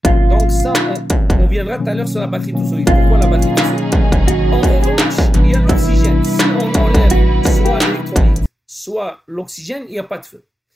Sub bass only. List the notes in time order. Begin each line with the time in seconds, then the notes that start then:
0.05 G#1
1.30 F#1
2.87 G#1
4.12 F#1
4.29 G#1
5.34 A1
6.95 B1
7.11 A1
8.16 A1